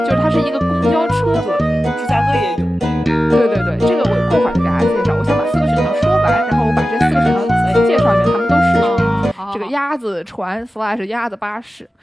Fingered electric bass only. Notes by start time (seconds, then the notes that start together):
0.10 A#1
0.61 F2
1.09 G#1
1.60 D#2
2.09 G#1
2.58 F2
2.82 D#2
3.06 D#2
3.55 A#1
4.05 A#1
4.55 F2
5.05 G#1
5.54 D#2
6.02 G#1
6.51 D#2
7.01 D#2
7.49 A#1
7.98 A#1
8.49 F2
8.98 G#1